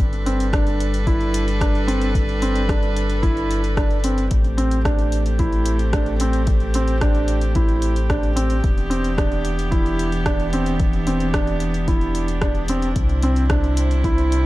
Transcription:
0.00 sub bass G1, string quartet G3 D4 A4 B4
0.13 closed hi-hat
0.26 felt piano C4, closed hi-hat
0.40 closed hi-hat
0.53 felt piano D4, kick, cross-stick, closed hi-hat
0.67 closed hi-hat
0.80 closed hi-hat
0.94 closed hi-hat
1.07 felt piano E4, kick, closed hi-hat
1.21 closed hi-hat
1.34 closed hi-hat
1.48 closed hi-hat
1.61 felt piano D4, kick, cross-stick, closed hi-hat
1.75 closed hi-hat
1.87 felt piano C4, closed hi-hat
2.02 closed hi-hat
2.15 kick, closed hi-hat
2.29 closed hi-hat
2.42 felt piano C4, closed hi-hat
2.56 closed hi-hat
2.69 felt piano D4, kick, cross-stick, closed hi-hat
2.83 closed hi-hat
2.96 closed hi-hat
3.10 closed hi-hat
3.23 felt piano E4, kick, closed hi-hat
3.37 closed hi-hat
3.51 closed hi-hat
3.64 closed hi-hat
3.77 felt piano D4, kick, cross-stick, closed hi-hat
3.91 closed hi-hat
4.04 felt piano C4, closed hi-hat
4.18 closed hi-hat
4.31 sub bass A1, string quartet A3 C4 G4, kick, closed hi-hat
4.44 closed hi-hat
4.58 felt piano C4, closed hi-hat
4.71 closed hi-hat
4.85 felt piano D4, kick, cross-stick, closed hi-hat
4.99 closed hi-hat
5.12 closed hi-hat
5.26 closed hi-hat
5.39 felt piano E4, kick, closed hi-hat
5.53 closed hi-hat
5.66 closed hi-hat
5.79 closed hi-hat
5.93 felt piano D4, kick, cross-stick, closed hi-hat
6.06 closed hi-hat
6.20 felt piano C4, closed hi-hat
6.33 closed hi-hat
6.47 kick, closed hi-hat
6.60 closed hi-hat
6.74 felt piano C4, closed hi-hat
6.88 closed hi-hat
7.01 felt piano D4, kick, cross-stick, closed hi-hat
7.15 closed hi-hat
7.28 closed hi-hat
7.41 closed hi-hat
7.55 felt piano E4, kick, closed hi-hat
7.69 closed hi-hat
7.82 closed hi-hat
7.96 closed hi-hat
8.10 felt piano D4, kick, cross-stick, closed hi-hat
8.23 closed hi-hat
8.36 felt piano C4, closed hi-hat
8.50 closed hi-hat
8.64 sub bass E1, string quartet E3 B3 D4, kick, closed hi-hat
8.78 closed hi-hat
8.90 felt piano C4, closed hi-hat
9.04 closed hi-hat
9.18 felt piano D4, kick, cross-stick, closed hi-hat
9.32 closed hi-hat
9.45 closed hi-hat
9.59 closed hi-hat
9.71 felt piano E4, kick, closed hi-hat
9.86 closed hi-hat
9.99 closed hi-hat
10.12 closed hi-hat
10.26 felt piano D4, kick, cross-stick, closed hi-hat
10.40 closed hi-hat
10.53 felt piano C4, closed hi-hat
10.66 closed hi-hat
10.80 kick, closed hi-hat
10.93 closed hi-hat
11.07 felt piano C4, closed hi-hat
11.20 closed hi-hat
11.33 felt piano D4, kick, cross-stick, closed hi-hat
11.47 closed hi-hat
11.60 closed hi-hat
11.74 closed hi-hat
11.88 felt piano E4, kick, closed hi-hat
12.01 closed hi-hat
12.15 closed hi-hat
12.28 closed hi-hat
12.42 felt piano D4, kick, cross-stick, closed hi-hat
12.55 closed hi-hat
12.68 felt piano C4, closed hi-hat
12.82 closed hi-hat
12.96 sub bass C2, string quartet C3 C4 E4, kick, closed hi-hat
13.09 closed hi-hat
13.23 felt piano C4, closed hi-hat
13.36 closed hi-hat
13.50 felt piano D4, kick, cross-stick, closed hi-hat
13.64 closed hi-hat
13.77 closed hi-hat
13.91 closed hi-hat
14.04 felt piano E4, kick, closed hi-hat
14.18 closed hi-hat
14.32 closed hi-hat

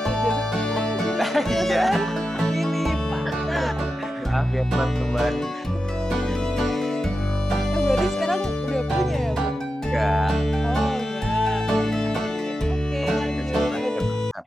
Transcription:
Already playing: five-string banjo D4, fiddle D5
0.05 upright bass A1, steel-string acoustic guitar A2, five-string banjo A3, mandolin A5
0.29 five-string banjo D4, mandolin G5
0.52 steel-string acoustic guitar D3 A3 D4 F#4, mandolin A3 F#4 D5 F#5, five-string banjo D4
0.76 five-string banjo A3, mandolin E5
0.98 steel-string acoustic guitar D3 A3 D4 F#4, mandolin A3 F#4 D5 F#5, five-string banjo D4
1.23 five-string banjo A3, mandolin E5
1.45 upright bass A1, steel-string acoustic guitar A2, five-string banjo A3, fiddle C#5
1.69 five-string banjo C#4, mandolin G5
1.91 steel-string acoustic guitar E3 A3 C#4 E4, mandolin A3 E4 C#5 A5, five-string banjo G4, fiddle A4
2.16 five-string banjo E4, mandolin F#5
2.38 steel-string acoustic guitar E3 A3 C#4 E4, mandolin A3 E4 C#5 E5 A5, five-string banjo A3
2.63 five-string banjo C#4, mandolin C#5
2.85 upright bass D2, steel-string acoustic guitar D3, five-string banjo A3, fiddle A4
3.09 five-string banjo D4
3.31 steel-string acoustic guitar D3, mandolin A3 F#4 D5 F#5, five-string banjo D4, fiddle F#4
3.56 five-string banjo A3
3.78 mandolin A3 F#4 D5 F#5, steel-string acoustic guitar C#4, five-string banjo D4
4.03 five-string banjo A3
4.25 upright bass B1, steel-string acoustic guitar B2, fiddle F#4
4.71 steel-string acoustic guitar D3 B3 D4 F#4, mandolin B3 F#4 D5 F#5, five-string banjo B3 D4
4.96 mandolin A#4
5.17 steel-string acoustic guitar D3 B3 D4 F#4, mandolin B3 F#4 B4 D5 F#5, five-string banjo B3 D4
5.42 steel-string acoustic guitar D4 F#4, mandolin C#5
5.64 upright bass F#1, steel-string acoustic guitar F#2, fiddle B4, mandolin D5
5.88 mandolin E5
6.10 steel-string acoustic guitar D3 B3 D4 F#4, mandolin B3 F#4 D5 F#5 G5, five-string banjo B3 D4
6.35 mandolin E5
6.56 steel-string acoustic guitar D3 B3 D4 F#4, mandolin B3 F#4 D5 F#5, five-string banjo B3 D4
6.82 mandolin E5
7.04 upright bass G1, steel-string acoustic guitar G2, fiddle D5, mandolin F#5
7.50 steel-string acoustic guitar G3 B3 D4 G4, five-string banjo G3 B3 D4, mandolin B3 G4 D5 G5
7.74 mandolin D5
7.97 steel-string acoustic guitar G3 B3 D4 G4, five-string banjo G3 B3 D4, mandolin B3 G4 D5 G5
8.44 upright bass D2, steel-string acoustic guitar D3
8.68 mandolin F#5
8.90 steel-string acoustic guitar B2, five-string banjo G3 B3 D4, mandolin B3 G4 D5 G5, fiddle B4
9.14 mandolin A#5
9.36 steel-string acoustic guitar C#3, five-string banjo G3 B3 D4, mandolin B3 G4 D5 G5 B5
9.60 mandolin G5
9.82 upright bass D2, steel-string acoustic guitar D3, fiddle A4, mandolin A5
10.29 steel-string acoustic guitar D3 A3 D4 F#4, mandolin A3 F#4 D5 F#5, five-string banjo A3 D4
10.53 mandolin G5
10.74 steel-string acoustic guitar D3 A3 D4 F#4, mandolin A3 F#4 D5 F#5, five-string banjo A3 D4
10.99 mandolin G5
11.22 upright bass A1, steel-string acoustic guitar A2, mandolin A5
11.46 mandolin G5
11.68 steel-string acoustic guitar D3 A3 D4 F#4, mandolin A3 F#4 D5 F#5, five-string banjo A3 D4
11.92 mandolin E5
12.14 steel-string acoustic guitar D3 A3 D4 F#4, mandolin A3 F#4 D5 F#5, five-string banjo A3 D4
12.39 mandolin E5
12.61 upright bass D2, steel-string acoustic guitar D3, fiddle F#4, mandolin D5
13.06 steel-string acoustic guitar D3 A3 D4 F#4, mandolin A3 F#4 D5 F#5, five-string banjo A3 D4
13.53 steel-string acoustic guitar D3 A3 D4 F#4, mandolin A3 F#4 D5 F#5, five-string banjo A3 D4, fiddle A4
13.71 fiddle C#5
13.77 fiddle B4
14.00 upright bass A1, steel-string acoustic guitar A2

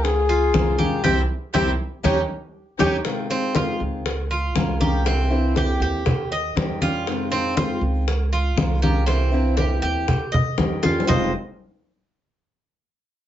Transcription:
Already playing: upright bass C#2
0.03 violin section F4, muted trumpet G#4, muted steel-string acoustic guitar stroke, high bongo, high conga
0.29 cuban tres F4, high conga
0.53 upright bass C2, steel-string acoustic guitar G#3 C#4 F4 A#4, high bongo, low bongo, high conga
0.79 steel-string acoustic guitar F3 G#3 C#4 F4 A#4, cuban tres G4, high conga
1.04 upright bass C2, steel-string acoustic guitar A#3 C4 E4, cuban tres C4 E4 G4, violin section C4 E4 G4, muted trumpet G4, low bongo, high conga
1.54 upright bass C2, steel-string acoustic guitar A#3 C4 E4, cuban tres C4 E4 G4, violin section C4 E4 G4, muted trumpet G4, low bongo, high conga
2.03 upright bass D#2, steel-string acoustic guitar A#3 C#4 D#4, violin section C#4 D#4 G4, cuban tres C#4 D#4 G4, muted trumpet G4, low bongo, high conga
2.78 upright bass D#2, steel-string acoustic guitar A#3 C#4 D#4, violin section C#4 D#4 G4, cuban tres C#4 D#4 G4, muted trumpet G4, low bongo, high conga
3.04 steel-string acoustic guitar C3 D#3 G#3 C4 F4, high bongo, high conga
3.30 steel-string acoustic guitar D#3 G#3 C4 F4, cuban tres C4, high conga
3.54 steel-string acoustic guitar D#3 G#3 C4 F4, cuban tres F4, high bongo, high conga
3.80 upright bass C#2, high conga
4.05 muted steel-string acoustic guitar stroke, high bongo, high conga
4.31 cuban tres F4, high conga
4.55 upright bass C2, steel-string acoustic guitar G#3 C#4 F4 A#4, high bongo, low bongo, high conga
4.80 steel-string acoustic guitar F3 G#3 C#4 F4 A#4, cuban tres G4, high conga
5.05 steel-string acoustic guitar C3 E3 A#3 C4 E4, cuban tres C4, high bongo, high conga
5.30 steel-string acoustic guitar E3 A#3 C4 E4, high conga
5.55 steel-string acoustic guitar E3 A#3 C4 E4, cuban tres G4, high bongo, high conga
5.80 upright bass D#2, cuban tres G4, high bongo, high conga
6.05 muted steel-string acoustic guitar stroke, high bongo, high conga, low conga
6.32 cuban tres D#5, high bongo, high conga
6.55 upright bass F2, steel-string acoustic guitar D#3 G3 C#4 G4, high bongo, low bongo, high conga
6.81 steel-string acoustic guitar G3 C#4 G4, cuban tres F4, high bongo, high conga
7.06 steel-string acoustic guitar C3 D#3 G#3 C4 F4, high bongo, high conga
7.30 steel-string acoustic guitar D#3 G#3 C4 F4, cuban tres C4, high conga
7.56 steel-string acoustic guitar D#3 G#3 C4 F4, cuban tres F4, high bongo, high conga
7.81 upright bass C#2, high conga
8.08 muted steel-string acoustic guitar stroke, high bongo, high conga
8.33 cuban tres F4, high conga
8.56 upright bass C2, steel-string acoustic guitar G#3 C#4 F4 A#4, high bongo, low bongo, high conga
8.82 steel-string acoustic guitar F3 G#3 C#4 F4 A#4, cuban tres G4, high conga
9.06 steel-string acoustic guitar C3 E3 A#3 C4 E4, cuban tres C4, high bongo, high conga
9.32 steel-string acoustic guitar E3 A#3 C4 E4, high conga
9.57 steel-string acoustic guitar E3 A#3 C4 E4, cuban tres G4, high bongo, high conga
9.82 upright bass D#2, cuban tres G4, high bongo, high conga
10.08 muted steel-string acoustic guitar stroke, high bongo, high conga, low conga
10.32 cuban tres D#5, high bongo, high conga, low conga
10.58 upright bass F2, steel-string acoustic guitar D#3 G3 C#4 G4, high bongo, low bongo, high conga
10.83 steel-string acoustic guitar G3 C#4 G4, cuban tres F4, high bongo, high conga
11.00 low bongo
11.07 upright bass F1, steel-string acoustic guitar F2 C3 D#3 G#3 C4 F4, cuban tres F4 C5 D#5, low bongo, low conga

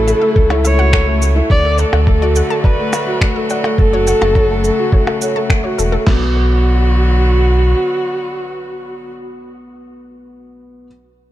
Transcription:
Already playing: analog synth bass A1, string quartet C#3 F#3 A3 E4, felt piano A3 E4 F#4 A4, viola A4
0.07 felt piano A4, synth arpeggio sound E5, shaker
0.22 felt piano A3, synth arpeggio sound E5
0.36 analog synth bass C#2, felt piano A3, synth arpeggio sound A4, kick
0.50 felt piano E4, synth arpeggio sound C#5, percussion blips
0.65 felt piano A3, viola C#5, synth arpeggio sound E5, shaker
0.79 felt piano F#4, synth arpeggio sound F#5
0.93 felt piano A4, synth arpeggio sound F#5, finger snap, kick
1.07 felt piano A3
1.21 felt piano A3, shaker
1.36 felt piano E4
1.50 analog synth bass D2, string quartet D3 F#3 F#4, felt piano A3, viola D5, synth arpeggio sound D5, kick
1.64 felt piano A4, synth arpeggio sound A4
1.78 viola A4, felt piano D5, synth arpeggio sound F#5, shaker
1.93 analog synth bass D2, felt piano A3, synth arpeggio sound F#5, percussion blips
2.07 felt piano A3, synth arpeggio sound A4, kick
2.21 felt piano F#4, synth arpeggio sound D5
2.35 felt piano A3, synth arpeggio sound F#5, shaker
2.50 felt piano A4, synth arpeggio sound A5
2.63 viola B4, felt piano D5, synth arpeggio sound A5, kick
2.79 felt piano A3
2.93 felt piano A3, percussion blips, shaker
3.07 felt piano F#4
3.21 felt piano A3, synth arpeggio sound D5, finger snap, kick
3.36 synth arpeggio sound A4, felt piano A4
3.50 felt piano D5, synth arpeggio sound F#5, shaker
3.64 felt piano A3, synth arpeggio sound F#5, percussion blips
3.78 analog synth bass F#1, string quartet C#3, viola A4, synth arpeggio sound A4, kick
3.93 felt piano F#4, synth arpeggio sound C#5
4.07 felt piano A3, synth arpeggio sound F#5, shaker
4.21 analog synth bass F#1, felt piano A4, synth arpeggio sound A5, percussion blips
4.35 felt piano C#5, synth arpeggio sound A5, kick
4.50 felt piano A3
4.64 felt piano A3, shaker
4.78 felt piano F#4
4.92 felt piano A3, synth arpeggio sound C#5, kick
5.07 felt piano A4, synth arpeggio sound A4, percussion blips
5.22 felt piano C#5, synth arpeggio sound F#5, shaker
5.36 felt piano A3, synth arpeggio sound A5
5.50 felt piano A3, synth arpeggio sound F#5, finger snap, kick
5.64 felt piano F#4, synth arpeggio sound C#5
5.78 analog synth bass E1, felt piano A3, synth arpeggio sound A4, shaker
5.92 synth arpeggio sound A4, felt piano A4
6.07 analog synth bass B1, string quartet D3 F#3 B3 F#4, felt piano B3, viola F#4, synth arpeggio sound B4, kick, snare, crash

